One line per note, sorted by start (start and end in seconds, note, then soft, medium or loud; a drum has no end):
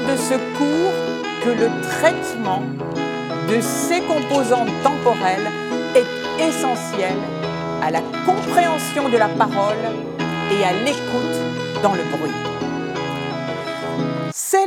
0.00 0.21 E2 loud
0.00 0.15 E3 medium
0.00 1.55 E3 medium
0.00 0.19 B3 medium
0.00 7.05 B3 medium
0.00 0.19 D#4 medium
0.00 0.19 E4 medium
0.00 1.08 G#4 medium
0.00 0.22 B4 loud
0.00 0.19 B5 medium
0.04 muted clean electric guitar stroke soft
0.19 0.45 E3 loud
0.19 0.84 B3 medium
0.19 0.84 D#4 medium
0.19 0.84 E4 medium
0.19 0.54 A4 loud
0.19 0.84 B4 medium
0.19 0.54 A5 medium
0.38 muted clean electric guitar stroke soft
0.54 1.19 B4 loud
0.54 1.19 B5 medium
0.54 muted clean electric guitar stroke soft
0.73 0.84 E2 loud
0.73 muted clean electric guitar stroke soft
0.88 1.14 E3 loud
1.07 1.55 B3 medium
1.07 1.57 D#4 medium
1.07 1.56 E4 medium
1.07 1.57 G#4 medium
1.07 muted clean electric guitar stroke soft
1.23 1.60 G#4 medium
1.23 1.55 G#5 medium
1.23 muted clean electric guitar stroke soft
1.41 1.53 E2 medium
1.41 1.57 D#4 medium
1.41 1.56 G#4 medium
1.41 1.57 B4 medium
1.57 1.71 E2 loud
1.57 4.64 C#3 medium
1.57 2.57 E3 medium
1.57 2.68 B3 medium
1.57 2.68 C#4 medium
1.57 1.73 E4 medium
1.57 2.68 E4 medium
1.57 2.69 F#4 loud
1.57 1.73 G#4 medium
1.57 2.69 G#4 medium
1.57 1.73 B4 medium
1.57 2.69 F#5 medium
1.76 1.88 D#2 medium
1.76 muted clean electric guitar stroke medium
1.91 2.32 E2 loud
1.91 2.11 E4 medium
1.91 2.10 G#4 medium
1.91 2.09 B4 medium
2.11 muted clean electric guitar stroke soft
2.26 muted clean electric guitar stroke soft
2.45 2.57 F#2 medium
2.45 2.58 E4 medium
2.45 2.58 G#4 medium
2.45 2.58 B4 medium
2.61 muted clean electric guitar stroke soft
2.80 2.91 E2 loud
2.80 muted clean electric guitar stroke medium
2.95 3.21 E3 loud
2.95 3.60 B3 medium
2.95 3.60 C#4 medium
2.95 3.60 E4 medium
2.95 3.60 G#4 medium
2.95 3.32 G#4 medium
2.95 3.27 G#5 medium
3.14 muted clean electric guitar stroke soft
3.29 3.55 E3 medium
3.29 4.01 E4 loud
3.29 3.99 E5 medium
3.29 muted clean electric guitar stroke soft
3.48 3.63 E4 medium
3.48 3.63 G#4 medium
3.48 3.64 B4 medium
3.64 3.90 C#3 medium
3.64 3.80 E4 medium
3.64 3.80 G#4 medium
3.64 3.80 B4 medium
3.83 4.47 B3 medium
3.83 4.47 C#4 medium
3.83 4.47 E4 medium
3.83 4.47 G#4 medium
3.98 4.13 E2 loud
3.98 4.36 G#4 medium
3.98 4.33 G#5 medium
3.98 muted clean electric guitar stroke soft
4.17 4.32 E4 medium
4.17 4.32 G#4 medium
4.17 4.33 B4 medium
4.33 4.59 D#2 loud
4.33 4.48 E4 medium
4.33 4.70 F#4 medium
4.33 4.49 G#4 medium
4.33 4.49 B4 medium
4.33 4.68 F#5 medium
4.52 muted clean electric guitar stroke soft
4.67 5.08 E2 medium
4.67 5.67 E3 medium
4.67 7.07 E3 medium
4.67 5.45 B3 medium
4.67 4.87 D#4 medium
4.67 5.46 D#4 medium
4.67 5.46 E4 medium
4.67 4.86 G#4 medium
4.67 7.07 G#4 loud
4.67 5.46 G#4 medium
4.67 5.37 G#4 loud
4.67 4.85 B4 loud
4.67 5.36 G#5 medium
4.86 muted clean electric guitar stroke soft
5.02 muted clean electric guitar stroke soft
5.21 5.33 F#2 medium
5.21 5.34 D#4 medium
5.21 5.34 G#4 medium
5.21 5.34 B4 medium
5.37 5.74 G#4 loud
5.37 5.69 G#5 medium
5.37 muted clean electric guitar stroke soft
5.55 muted clean electric guitar stroke soft
5.71 5.97 E3 loud
5.71 6.36 B3 medium
5.71 6.36 D#4 medium
5.71 6.36 E4 medium
5.71 6.36 G#4 medium
5.71 6.43 B4 loud
5.71 6.40 B5 medium
5.90 muted clean electric guitar stroke soft
6.06 muted clean electric guitar stroke soft
6.24 6.36 E2 medium
6.24 6.39 D#4 medium
6.24 6.39 G#4 medium
6.24 6.40 B4 medium
6.40 6.66 E3 loud
6.40 6.56 D#4 medium
6.40 6.56 G#4 medium
6.40 6.77 G#4 loud
6.40 6.56 B4 medium
6.40 6.75 G#5 medium
6.58 7.07 B3 medium
6.58 7.09 E4 medium
6.58 7.09 G#4 medium
6.74 7.12 E4 medium
6.74 7.09 E5 medium
6.74 muted clean electric guitar stroke soft
6.93 7.05 E2 medium
6.93 7.08 D#4 medium
6.93 7.08 G#4 medium
6.93 7.09 B4 medium
7.09 7.23 E2 loud
7.09 10.16 C#3 medium
7.09 14.29 E3 medium
7.09 8.09 E3 medium
7.09 8.20 B3 medium
7.09 12.57 B3 medium
7.09 8.20 C#4 medium
7.09 7.46 D#4 medium
7.09 7.24 E4 medium
7.09 7.25 G#4 medium
7.09 8.21 G#4 medium
7.09 7.25 B4 medium
7.09 7.43 D#5 medium
7.28 7.39 D#2 medium
7.28 muted clean electric guitar stroke soft
7.43 7.84 E2 loud
7.43 7.63 E4 medium
7.43 7.87 E4 medium
7.43 7.62 G#4 medium
7.43 7.61 B4 medium
7.43 7.86 E5 medium
7.62 muted clean electric guitar stroke medium
7.78 muted clean electric guitar stroke soft
7.97 8.08 F#2 medium
7.97 8.10 E4 medium
7.97 8.10 G#4 medium
7.97 8.10 B4 medium
8.12 8.45 E4 medium
8.12 8.45 E5 medium
8.12 muted clean electric guitar stroke soft
8.31 8.43 E2 medium
8.31 muted clean electric guitar stroke soft
8.46 8.72 E3 loud
8.46 9.11 B3 medium
8.46 9.12 C#4 medium
8.46 9.12 E4 medium
8.46 9.12 G#4 medium
8.46 9.13 G#4 loud
8.46 9.12 G#5 medium
8.66 muted clean electric guitar stroke medium
8.81 muted clean electric guitar stroke soft
9.00 9.17 E2 medium
9.00 9.14 E4 medium
9.00 9.15 G#4 medium
9.00 9.16 B4 medium
9.16 9.42 E3 medium
9.16 9.31 E4 medium
9.16 9.32 E4 medium
9.16 9.32 G#4 medium
9.16 9.32 B4 medium
9.16 9.30 E5 medium
9.35 9.99 B3 medium
9.35 9.99 C#4 medium
9.35 9.99 E4 medium
9.35 9.99 G#4 medium
9.35 muted clean electric guitar stroke soft
9.51 10.01 E4 medium
9.51 10.00 E5 medium
9.51 muted clean electric guitar stroke medium
9.69 9.81 E2 medium
9.69 9.83 E4 medium
9.69 9.84 G#4 medium
9.69 9.84 B4 medium
9.85 9.99 D2 medium
9.85 10.00 E4 medium
9.85 10.01 G#4 medium
9.85 10.01 B4 medium
10.04 10.15 D#2 medium
10.04 muted clean electric guitar stroke soft
10.19 10.59 E2 loud
10.19 12.59 B2 medium
10.19 11.19 E3 medium
10.19 10.97 B3 medium
10.19 10.39 D#4 medium
10.19 10.97 D#4 medium
10.19 10.98 E4 medium
10.19 10.38 G#4 medium
10.19 14.32 G#4 medium
10.19 10.98 G#4 medium
10.19 10.92 G#4 loud
10.19 10.37 B4 medium
10.19 10.84 G#5 medium
10.38 muted clean electric guitar stroke soft
10.54 muted clean electric guitar stroke soft
10.72 10.84 F#2 medium
10.72 10.86 D#4 soft
10.72 10.86 G#4 medium
10.72 10.85 B4 medium
10.88 11.58 B4 loud
10.88 11.56 B5 medium
10.88 muted clean electric guitar stroke soft
11.07 11.24 E2 medium
11.07 muted clean electric guitar stroke soft
11.22 11.48 E3 loud
11.22 11.87 B3 medium
11.22 11.87 D#4 medium
11.22 11.88 E4 medium
11.22 11.88 G#4 medium
11.41 muted clean electric guitar stroke soft
11.57 11.90 B4 loud
11.57 11.89 B5 medium
11.57 muted clean electric guitar stroke medium
11.75 11.88 E2 loud
11.75 11.90 D#4 medium
11.75 11.90 G#4 medium
11.75 11.91 B4 medium
11.91 12.07 D#4 medium
11.91 12.07 G#4 medium
11.91 12.25 G#4 loud
11.91 12.07 B4 medium
11.91 12.24 G#5 medium
12.10 12.59 B3 medium
12.10 12.61 D#4 medium
12.10 12.60 E4 medium
12.10 12.60 G#4 medium
12.26 12.64 G#4 medium
12.26 12.59 G#5 medium
12.26 muted clean electric guitar stroke soft
12.45 12.57 E2 medium
12.45 12.60 D#4 medium
12.45 12.61 G#4 medium
12.45 12.60 B4 medium
12.60 12.75 E2 loud
12.60 14.32 C#3 medium
12.60 13.60 E3 medium
12.60 13.71 B3 medium
12.60 14.31 B3 medium
12.60 13.72 C#4 medium
12.60 12.76 C#4 medium
12.60 12.76 E4 medium
12.60 13.72 E4 medium
12.60 12.99 F#4 medium
12.60 13.72 G#4 medium
12.60 12.77 B4 medium
12.60 12.95 F#5 medium
12.79 12.91 D#2 medium
12.95 13.35 E2 loud
12.95 13.15 C#4 medium
12.95 13.14 E4 medium
12.95 13.34 G#4 loud
12.95 13.13 B4 loud
12.95 13.30 G#5 medium
13.14 muted clean electric guitar stroke medium
13.30 13.65 E4 medium
13.30 13.64 E5 medium
13.30 muted clean electric guitar stroke soft
13.48 13.60 F#2 medium
13.48 13.62 C#4 soft
13.48 13.61 E4 medium
13.48 13.61 B4 medium
13.64 14.02 E4 medium
13.64 13.97 E5 medium
13.64 muted clean electric guitar stroke soft
13.83 13.94 E2 loud
13.83 muted clean electric guitar stroke medium
13.98 14.24 E3 loud
13.98 14.32 E3 medium
13.98 14.32 B3 medium
13.98 14.31 C#4 medium
13.98 14.32 D#4 medium
13.98 14.32 G#4 medium
13.98 14.32 D#5 medium
14.17 muted clean electric guitar stroke soft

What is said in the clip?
de ce cours que le traitement de ces composantes temporelles est essentiel à la compréhension de la parole et à l'écoute dans le bruit. C'est